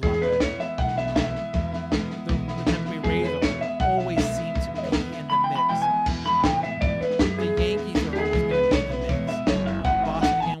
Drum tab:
CC |----------------|----------------|----------------|----------------|
HH |----p-------p---|----p-------p---|----p-------p---|----p-----------|
SD |ooooo-o-ooooo-o-|o-o-o-o-o-ooo-o-|o-o-o-o-o-o-o-o-|o-ooo-o---------|
BD |o---o---o---o---|o---o---o---o---|o---o---o---o---|o---o-----------|

CC |x---------------|----------------|----------------|
HH |----p-------p---|----p-------p---|----p-------p---|
SD |o-o-o-o-o-ooo-o-|o-o-o-ooo-ooo-oo|o-o-o-o-o-ooo-o-|
BD |o---o---o---o---|o---o---o---o---|o---o---o---o---|